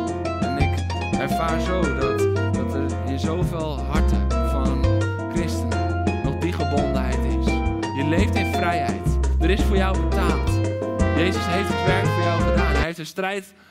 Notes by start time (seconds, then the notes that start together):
Already playing: F2
0.06 C3 F3 G#3 C4 F4, high conga, maracas
0.24 G#3 C4 F4 E5, high conga, maracas
0.42 C3 F3 G#3 C4 F4 F5, high conga, maracas
0.60 F2 G5, low conga, maracas
0.77 G#5, muted nylon-string guitar stroke, high conga, maracas
0.90 A#5
0.94 G#3 C4 F4, high conga, maracas
1.01 G#5
1.12 C2 C3 F3 G#3 C4 F4 G5, high conga, maracas
1.29 G#3 C4 F4 F5, high conga, maracas
1.47 C3 E3 A#3 C4 E4 E5, high conga, maracas
1.65 A#3 C4 E4 C#5, high conga, maracas
1.82 C3 E3 A#3 C4 E4 A#4, high conga, maracas
2.01 G2 G#4, high conga, maracas
2.18 G4, muted nylon-string guitar stroke, high conga, maracas
2.35 A#3 C4 E4 A#4, high conga, maracas
2.53 F2 C3 E3 A#3 C4 E4, high conga, maracas
2.71 A#3 C4 E4, high conga, maracas
2.89 C3 F3 G#3 C4 F4, high conga, maracas
3.06 G#3 C4 F4, high conga, maracas
3.23 C3 F3 G#3 C4 F4, high conga, maracas
3.41 C2, low conga, maracas
3.59 muted nylon-string guitar stroke, high conga, maracas
3.77 G#3 C4 F4, high conga, maracas
3.94 C2 C3 F3 G#3 C4 F4 C5, high conga, maracas
4.12 G#3 C4 F4, high conga, maracas
4.29 C3 E3 A#3 C4 E4 E5, high conga, maracas
4.48 A#3 C4 E4, high conga, maracas
4.65 C3 E3 A#3 C4 E4, high conga, maracas
4.83 G2 C5, high conga, maracas
5.01 A#4, muted nylon-string guitar stroke, high conga, maracas
5.18 A#3 C4 E4, high conga, maracas
5.36 F2 C3 E3 A#3 C4 E4, high conga, maracas
5.52 A#3 C4 E4, high conga, maracas
5.71 C3 F3 G#3 C4 F4 F5, high bongo, high conga, maracas
5.88 G#3 C4 F4, high conga, maracas
6.05 C3 F3 G#3 C4 F4 G#5, high bongo, high conga, maracas
6.24 F2, high bongo, low conga, maracas
6.41 muted nylon-string guitar stroke, high bongo, high conga, maracas
6.58 G#3 C4 F4 F5, high bongo, high conga, maracas
6.76 C2 C3 F3 G#3 C4 F4 E5, high bongo, low bongo, high conga, maracas
6.94 G#3 C4 F4, high bongo, high conga, maracas
7.11 C3 E3 A#3 C4 E4, high bongo, high conga, maracas
7.29 A#3 C4 E4, high conga, maracas
7.47 C3 E3 A#3 C4 E4 G5, high bongo, high conga, maracas
7.65 G2, high bongo, high conga, maracas
7.82 A#5, muted nylon-string guitar stroke, high bongo, high conga, maracas
7.99 A#3 C4 E4, high bongo, high conga, maracas
8.17 F2 C3 E3 A#3 C4 E4, high bongo, low bongo, high conga, maracas
8.35 A#3 C4 E4 G5, high bongo, maracas
8.52 C3 F3 G#3 C4 F4 F5, high bongo, high conga, maracas
8.71 G#3 C4 F4, high conga, maracas
8.88 C3 F3 G#3 C4 F4, high bongo, high conga, maracas
9.06 C2, high bongo, low conga, maracas
9.23 muted nylon-string guitar stroke, high bongo, high conga, maracas
9.40 G#3 C4 F4, high bongo, high conga, maracas
9.58 C2 C3 F3 G#3 C4 F4, high bongo, low bongo, high conga, maracas
9.76 G#3 C4 F4, high bongo, high conga, maracas
9.93 C3 E3 A#3 C4 E4, high bongo, high conga, maracas
10.10 A#3 C4 E4 G4, high conga, maracas
10.27 C3 E3 A#3 C4 E4 A#4, high bongo, high conga, maracas
10.46 G2 C5, high bongo, high conga, maracas
10.64 muted nylon-string guitar stroke, high bongo, high conga, maracas
10.81 A#3 C4 E4, high bongo, high conga, maracas
10.98 F2 C3 E3 A#3 C4 E4 G4 E5, high bongo, high conga, maracas
11.16 A#3 C4 E4, low bongo, high conga, maracas
11.34 C3 F3 G#3 C4 F4 G#4 F5, cowbell, high conga, maracas
11.52 G#3 C4 F4, high conga, maracas
11.69 C3 F3 G#3 C4 F4 A#4 F5, cowbell, high conga, maracas
11.87 G#2 G#4, low conga, maracas
12.04 C5 G#5, muted nylon-string guitar stroke, cowbell, high conga, low conga, maracas
12.20 G#3 C4 F4 C5, high conga, maracas
12.39 C2 C3 F3 G#3 C4 F4 C5, cowbell, high conga, maracas
12.56 G#3 C4 F4 G4 E5, cowbell, high conga, maracas
12.73 C3 E3 A#3 C4 E4, cowbell, high conga, maracas